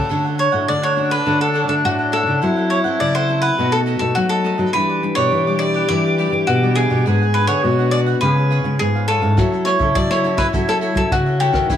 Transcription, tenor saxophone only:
0.10 D4
2.42 E4
3.58 F#4
4.74 G4
7.06 G#4
7.63 F#4
8.22 G#4
9.39 E4
11.12 F#4
11.70 E4

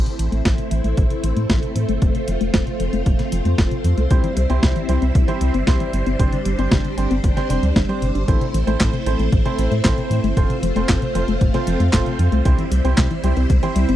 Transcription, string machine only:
Already playing: A3 C4 E4 C5
2.02 F4
4.10 G3 E4
6.19 D4
8.28 A3 C4 E4
10.37 A3 F4
12.45 G3 E4 C5

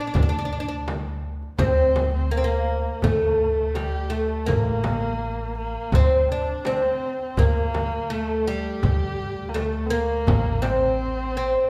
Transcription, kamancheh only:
Already playing: D4
1.59 C4
2.14 C4
2.31 A#3
2.45 A#3
3.02 A3
3.75 G4
4.12 A3
4.50 A#3
5.58 A#3
5.96 C4
6.31 D4
6.68 C4
6.74 D4
6.82 C4
7.22 C4
7.41 A#3
8.14 A3
8.48 G4
9.49 A#3
9.56 A3
9.86 C4
9.94 A#3
10.64 C4

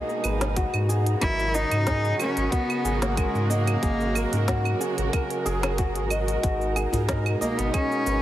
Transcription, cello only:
1.21 E4
1.54 D#4
2.19 C#4
2.51 B3
3.01 A#3
3.16 G#3
3.49 A#3
7.41 A#3
7.58 B3
7.73 C#4

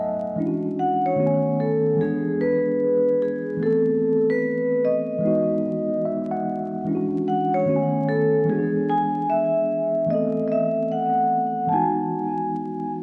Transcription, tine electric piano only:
Already playing: D#5 E5 F#5 G#5
0.36 E3 G#3 C#4 D4
0.40 E4
0.46 F#4
1.16 D#3 A3 B3 C#4
1.20 F#4
1.26 G#5
1.95 E3 G#3
1.99 B3 D4
2.03 G#4
3.57 E3 A3
3.61 B3 C4
3.66 A4
5.19 E3 G#3
5.23 B3 D#4
5.27 F#4
6.05 E5
6.31 F#5
6.84 E3 G#3 C#4 D4
6.89 E4
6.95 F#4
7.66 D#3 A3 B3 C#4
7.70 F#4
7.76 G#5
8.44 E3 G#3
8.48 B3 D4
8.52 F#4
8.59 G#4
10.06 E3 A3
10.10 B3 C4
10.14 A4
11.67 E3 G#3
11.71 B3 D#4
11.75 F#4

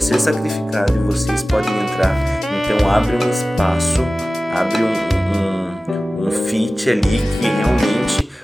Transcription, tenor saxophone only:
Already playing: D4
1.28 G4
1.51 F#4
2.05 E4
2.43 D4
3.06 B3
3.59 D4
3.97 E4
7.44 C#4
7.82 D4

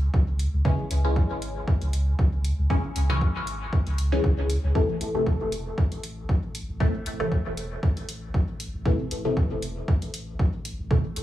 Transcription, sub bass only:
0.14 C#2
0.53 C#2
0.91 C#2
1.30 G#1
1.82 C#2
2.19 C#2
2.58 C#2
2.96 C#2
3.35 G#1
3.87 C#2
4.24 C#2
4.64 C#2
5.01 A1
5.40 E1
5.92 A1
6.29 A1
6.69 A1
7.06 A1
7.46 E1
7.97 A1
8.34 A1
8.74 A1
9.11 A1
9.51 E1
10.02 A1
10.39 A1
10.79 A1
11.16 A1

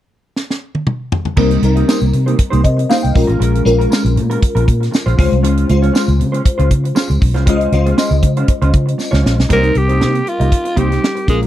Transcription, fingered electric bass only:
1.37 C2
1.62 C2
2.02 C2
2.14 C3
2.53 C2
2.64 C3
3.04 C2
3.16 A#1
3.29 A1
3.40 A#1
3.66 A#1
4.04 A#1
4.16 A#2
4.55 A#1
4.68 A#2
5.06 A#1
5.19 C#2
5.32 C2
5.44 C#2
5.70 C#2
6.08 C#2
6.20 C#3
6.59 C#2
6.71 C#3
7.10 C#2
7.22 B1
7.35 C2
7.47 C#2
7.72 C#2
8.11 C#2
8.23 C#3
8.62 C#2
8.74 C#3
9.13 C#2
9.25 A#1
9.39 B1
9.50 C2
9.75 C2
10.01 C3
10.40 C2
10.77 C2
11.28 A#1

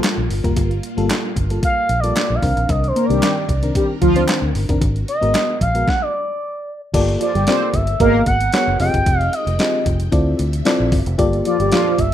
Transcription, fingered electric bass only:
0.17 A#1
0.30 G1
0.44 F1
0.57 G1
0.98 G1
1.36 G1
1.89 A#1
2.30 A#1
2.43 C2
2.57 A#1
2.69 C2
3.10 C2
3.49 C2
4.02 D2
4.42 D2
4.55 G1
4.69 F1
4.81 G#1
5.22 G#1
5.61 A#1
6.94 G1
7.35 G1
7.74 G1
8.00 G#1
8.27 G#1
8.67 F#1
8.80 F1
8.94 G1
9.07 F1
9.47 F1
9.86 F1
10.13 D2
10.39 D2
10.80 A#1
10.92 G1
11.06 F1
11.19 G1
11.60 G1
11.99 G1

